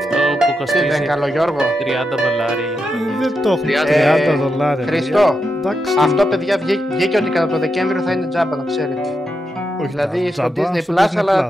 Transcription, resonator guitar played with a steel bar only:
0.00 0.11 D5 medium
0.12 0.42 D5 medium
0.41 0.49 F5 loud
0.69 1.58 D5 medium
1.60 1.89 D5 medium
1.89 2.16 B4 medium
2.18 2.45 D5 medium
2.48 2.75 B4 medium
2.78 4.50 A4 medium

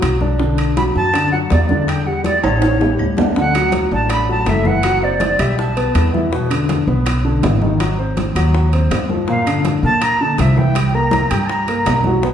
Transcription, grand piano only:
0.00 0.15 F#3 medium
0.00 0.15 F#4 medium
0.21 0.36 D4 medium
0.21 0.37 D5 medium
0.40 0.70 D3 medium
0.40 0.70 D4 medium
0.77 1.08 F#3 medium
0.77 1.08 F#4 medium
1.15 1.30 D3 medium
1.15 1.30 D4 medium
1.33 1.63 F#3 medium
1.33 1.63 F#4 medium
1.70 2.01 D3 medium
1.70 2.01 D4 medium
2.07 2.37 G3 medium
2.07 2.38 G4 medium
2.44 2.75 C#3 medium
2.44 2.75 C#4 medium
2.81 3.11 G3 medium
2.81 3.11 G4 medium
3.18 3.33 D4 medium
3.18 3.33 D5 medium
3.37 3.52 D3 medium
3.37 3.52 D4 medium
3.55 3.85 F#3 medium
3.55 3.86 F#4 medium
3.92 4.23 D4 medium
3.92 4.23 D5 medium
4.29 4.44 F#3 medium
4.29 4.44 F#4 medium
4.48 4.63 A3 medium
4.48 4.63 A4 medium
4.67 4.82 E3 medium
4.67 4.82 E4 medium
4.84 5.00 F#3 medium
4.84 5.00 F#4 medium
5.03 5.33 C4 medium
5.03 5.33 C5 medium
5.39 5.70 G3 medium
5.39 5.70 G4 medium
5.77 6.07 B3 medium
5.77 6.07 B4 medium
6.14 6.29 E3 medium
6.14 6.29 E4 medium
6.32 6.47 B2 medium
6.32 6.48 B3 medium
6.51 6.81 D3 medium
6.51 6.81 D4 medium
6.88 7.18 B3 medium
6.88 7.18 B4 medium
7.25 7.40 D3 medium
7.25 7.40 D4 medium
7.44 7.59 E3 medium
7.44 7.59 E4 medium
7.62 7.77 D#3 medium
7.62 7.77 D#4 medium
7.80 7.95 F#3 medium
7.80 7.96 F#4 medium
7.98 8.29 C4 medium
7.98 8.29 C5 medium
8.36 8.66 F#3 medium
8.36 8.66 F#4 medium
8.73 9.03 C4 medium
8.73 9.03 C5 medium
9.10 9.25 F3 medium
9.10 9.25 F4 medium
9.29 9.43 A#2 medium
9.29 9.44 A#3 medium
9.47 9.77 D3 medium
9.47 9.77 D4 medium
9.84 10.14 A#3 medium
9.84 10.14 A#4 medium
10.21 10.36 D3 medium
10.21 10.36 D4 medium
10.40 10.54 F3 medium
10.40 10.54 F4 medium
10.58 10.73 E3 medium
10.58 10.73 E4 medium
10.75 10.91 G3 medium
10.75 10.91 G4 medium
10.94 11.25 A#3 medium
10.94 11.25 A#4 medium
11.31 11.62 G3 medium
11.31 11.62 G4 medium
11.68 11.98 A#3 medium
11.68 11.99 A#4 medium
12.06 12.21 F#3 medium
12.06 12.21 F#4 medium
12.24 12.34 B2 medium
12.24 12.34 B3 medium

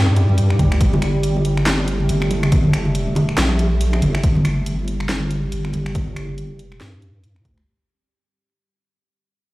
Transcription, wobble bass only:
0.00 0.58 G2 loud
0.59 0.79 D2 loud
0.81 2.08 G1 loud
2.09 3.36 G1 loud
3.38 4.01 A#1 loud
4.02 4.22 G1 loud
4.24 5.51 G1 medium
5.52 6.41 G1 loud
6.41 6.67 F#1 loud
6.67 6.79 F1 loud
6.81 7.44 G2 loud
7.45 7.65 D2 medium

